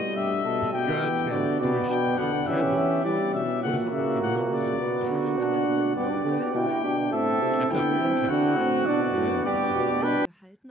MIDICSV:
0, 0, Header, 1, 5, 480
1, 0, Start_track
1, 0, Tempo, 580271
1, 1085, Time_signature, 4, 2, 24, 8
1, 8481, End_track
2, 0, Start_track
2, 0, Title_t, "Trumpet"
2, 0, Program_c, 0, 56
2, 0, Note_on_c, 0, 75, 97
2, 114, Note_off_c, 0, 75, 0
2, 133, Note_on_c, 0, 76, 92
2, 596, Note_off_c, 0, 76, 0
2, 601, Note_on_c, 0, 79, 87
2, 1071, Note_off_c, 0, 79, 0
2, 1082, Note_on_c, 0, 74, 76
2, 1319, Note_off_c, 0, 74, 0
2, 1331, Note_on_c, 0, 74, 71
2, 1561, Note_off_c, 0, 74, 0
2, 1566, Note_on_c, 0, 79, 75
2, 1803, Note_on_c, 0, 78, 75
2, 1815, Note_off_c, 0, 79, 0
2, 2040, Note_on_c, 0, 76, 70
2, 2053, Note_off_c, 0, 78, 0
2, 2276, Note_off_c, 0, 76, 0
2, 2281, Note_on_c, 0, 76, 67
2, 2515, Note_off_c, 0, 76, 0
2, 2520, Note_on_c, 0, 74, 78
2, 2757, Note_off_c, 0, 74, 0
2, 2761, Note_on_c, 0, 76, 68
2, 2999, Note_off_c, 0, 76, 0
2, 3002, Note_on_c, 0, 78, 70
2, 3112, Note_off_c, 0, 78, 0
2, 3253, Note_on_c, 0, 76, 62
2, 3486, Note_off_c, 0, 76, 0
2, 3491, Note_on_c, 0, 78, 69
2, 3598, Note_off_c, 0, 78, 0
2, 3737, Note_on_c, 0, 74, 75
2, 4214, Note_off_c, 0, 74, 0
2, 4448, Note_on_c, 0, 78, 68
2, 4897, Note_off_c, 0, 78, 0
2, 4930, Note_on_c, 0, 74, 69
2, 5379, Note_off_c, 0, 74, 0
2, 5411, Note_on_c, 0, 79, 73
2, 5885, Note_off_c, 0, 79, 0
2, 5891, Note_on_c, 0, 76, 77
2, 6357, Note_off_c, 0, 76, 0
2, 6362, Note_on_c, 0, 79, 80
2, 6851, Note_on_c, 0, 78, 78
2, 6863, Note_off_c, 0, 79, 0
2, 7329, Note_on_c, 0, 74, 80
2, 7341, Note_off_c, 0, 78, 0
2, 7808, Note_off_c, 0, 74, 0
2, 7813, Note_on_c, 0, 74, 78
2, 8288, Note_on_c, 0, 79, 86
2, 8300, Note_off_c, 0, 74, 0
2, 8481, Note_off_c, 0, 79, 0
2, 8481, End_track
3, 0, Start_track
3, 0, Title_t, "Flugelhorn"
3, 0, Program_c, 1, 56
3, 0, Note_on_c, 1, 66, 70
3, 117, Note_off_c, 1, 66, 0
3, 138, Note_on_c, 1, 67, 73
3, 244, Note_off_c, 1, 67, 0
3, 370, Note_on_c, 1, 69, 77
3, 597, Note_off_c, 1, 69, 0
3, 602, Note_on_c, 1, 67, 67
3, 1083, Note_on_c, 1, 66, 74
3, 1095, Note_off_c, 1, 67, 0
3, 1563, Note_on_c, 1, 62, 76
3, 1575, Note_off_c, 1, 66, 0
3, 2044, Note_off_c, 1, 62, 0
3, 2051, Note_on_c, 1, 67, 82
3, 2761, Note_off_c, 1, 67, 0
3, 3008, Note_on_c, 1, 66, 75
3, 3939, Note_off_c, 1, 66, 0
3, 3958, Note_on_c, 1, 66, 72
3, 4905, Note_off_c, 1, 66, 0
3, 4929, Note_on_c, 1, 67, 63
3, 5154, Note_off_c, 1, 67, 0
3, 5169, Note_on_c, 1, 67, 79
3, 5644, Note_off_c, 1, 67, 0
3, 5650, Note_on_c, 1, 67, 77
3, 5760, Note_off_c, 1, 67, 0
3, 5892, Note_on_c, 1, 69, 90
3, 6365, Note_off_c, 1, 69, 0
3, 6380, Note_on_c, 1, 64, 84
3, 6859, Note_on_c, 1, 66, 93
3, 6872, Note_off_c, 1, 64, 0
3, 7816, Note_off_c, 1, 66, 0
3, 7821, Note_on_c, 1, 67, 105
3, 8299, Note_on_c, 1, 71, 96
3, 8312, Note_off_c, 1, 67, 0
3, 8481, Note_off_c, 1, 71, 0
3, 8481, End_track
4, 0, Start_track
4, 0, Title_t, "Trombone"
4, 0, Program_c, 2, 57
4, 0, Note_on_c, 2, 55, 73
4, 597, Note_off_c, 2, 55, 0
4, 620, Note_on_c, 2, 59, 71
4, 1081, Note_off_c, 2, 59, 0
4, 1091, Note_on_c, 2, 59, 66
4, 1324, Note_off_c, 2, 59, 0
4, 1333, Note_on_c, 2, 59, 89
4, 1801, Note_off_c, 2, 59, 0
4, 1811, Note_on_c, 2, 59, 83
4, 1917, Note_off_c, 2, 59, 0
4, 2043, Note_on_c, 2, 61, 90
4, 2513, Note_off_c, 2, 61, 0
4, 2519, Note_on_c, 2, 55, 83
4, 2827, Note_off_c, 2, 55, 0
4, 3002, Note_on_c, 2, 58, 86
4, 3936, Note_off_c, 2, 58, 0
4, 3975, Note_on_c, 2, 59, 84
4, 4453, Note_on_c, 2, 62, 84
4, 4465, Note_off_c, 2, 59, 0
4, 4922, Note_off_c, 2, 62, 0
4, 4927, Note_on_c, 2, 59, 70
4, 5036, Note_off_c, 2, 59, 0
4, 5177, Note_on_c, 2, 59, 72
4, 5409, Note_on_c, 2, 64, 74
4, 5422, Note_off_c, 2, 59, 0
4, 5654, Note_on_c, 2, 62, 78
4, 5667, Note_off_c, 2, 64, 0
4, 5897, Note_on_c, 2, 60, 72
4, 5910, Note_off_c, 2, 62, 0
4, 6126, Note_off_c, 2, 60, 0
4, 6131, Note_on_c, 2, 60, 78
4, 6369, Note_off_c, 2, 60, 0
4, 6377, Note_on_c, 2, 59, 73
4, 6611, Note_off_c, 2, 59, 0
4, 6616, Note_on_c, 2, 60, 75
4, 6851, Note_off_c, 2, 60, 0
4, 6867, Note_on_c, 2, 62, 77
4, 7087, Note_off_c, 2, 62, 0
4, 7092, Note_on_c, 2, 60, 78
4, 7330, Note_off_c, 2, 60, 0
4, 7341, Note_on_c, 2, 62, 80
4, 7448, Note_off_c, 2, 62, 0
4, 7571, Note_on_c, 2, 59, 76
4, 8278, Note_off_c, 2, 59, 0
4, 8289, Note_on_c, 2, 62, 86
4, 8481, Note_off_c, 2, 62, 0
4, 8481, End_track
5, 0, Start_track
5, 0, Title_t, "Bass trombone"
5, 0, Program_c, 3, 57
5, 134, Note_on_c, 3, 43, 61
5, 366, Note_off_c, 3, 43, 0
5, 371, Note_on_c, 3, 47, 63
5, 604, Note_off_c, 3, 47, 0
5, 610, Note_on_c, 3, 47, 76
5, 842, Note_off_c, 3, 47, 0
5, 848, Note_on_c, 3, 52, 66
5, 1081, Note_off_c, 3, 52, 0
5, 1085, Note_on_c, 3, 50, 76
5, 1330, Note_on_c, 3, 47, 70
5, 1342, Note_off_c, 3, 50, 0
5, 1568, Note_off_c, 3, 47, 0
5, 1572, Note_on_c, 3, 47, 84
5, 1801, Note_off_c, 3, 47, 0
5, 1806, Note_on_c, 3, 50, 72
5, 2040, Note_off_c, 3, 50, 0
5, 2048, Note_on_c, 3, 52, 67
5, 2515, Note_off_c, 3, 52, 0
5, 2519, Note_on_c, 3, 52, 63
5, 2628, Note_off_c, 3, 52, 0
5, 2763, Note_on_c, 3, 47, 66
5, 3003, Note_on_c, 3, 46, 66
5, 3015, Note_off_c, 3, 47, 0
5, 3237, Note_off_c, 3, 46, 0
5, 3242, Note_on_c, 3, 49, 68
5, 3486, Note_on_c, 3, 46, 67
5, 3498, Note_off_c, 3, 49, 0
5, 3724, Note_off_c, 3, 46, 0
5, 3729, Note_on_c, 3, 49, 66
5, 3968, Note_on_c, 3, 47, 59
5, 3981, Note_off_c, 3, 49, 0
5, 4207, Note_off_c, 3, 47, 0
5, 4212, Note_on_c, 3, 50, 65
5, 4446, Note_off_c, 3, 50, 0
5, 4450, Note_on_c, 3, 47, 65
5, 4685, Note_off_c, 3, 47, 0
5, 4694, Note_on_c, 3, 47, 58
5, 4924, Note_off_c, 3, 47, 0
5, 4929, Note_on_c, 3, 43, 73
5, 5154, Note_off_c, 3, 43, 0
5, 5169, Note_on_c, 3, 50, 74
5, 5278, Note_off_c, 3, 50, 0
5, 5412, Note_on_c, 3, 47, 81
5, 5521, Note_off_c, 3, 47, 0
5, 5657, Note_on_c, 3, 47, 72
5, 5892, Note_off_c, 3, 47, 0
5, 5898, Note_on_c, 3, 45, 72
5, 6128, Note_off_c, 3, 45, 0
5, 6133, Note_on_c, 3, 48, 74
5, 6242, Note_off_c, 3, 48, 0
5, 6372, Note_on_c, 3, 50, 71
5, 6608, Note_off_c, 3, 50, 0
5, 6613, Note_on_c, 3, 52, 75
5, 6722, Note_off_c, 3, 52, 0
5, 6854, Note_on_c, 3, 50, 69
5, 7093, Note_on_c, 3, 45, 70
5, 7105, Note_off_c, 3, 50, 0
5, 7331, Note_off_c, 3, 45, 0
5, 7336, Note_on_c, 3, 47, 76
5, 7569, Note_off_c, 3, 47, 0
5, 7574, Note_on_c, 3, 45, 74
5, 7682, Note_off_c, 3, 45, 0
5, 7812, Note_on_c, 3, 43, 72
5, 8048, Note_off_c, 3, 43, 0
5, 8052, Note_on_c, 3, 47, 75
5, 8286, Note_off_c, 3, 47, 0
5, 8291, Note_on_c, 3, 47, 80
5, 8400, Note_off_c, 3, 47, 0
5, 8481, End_track
0, 0, End_of_file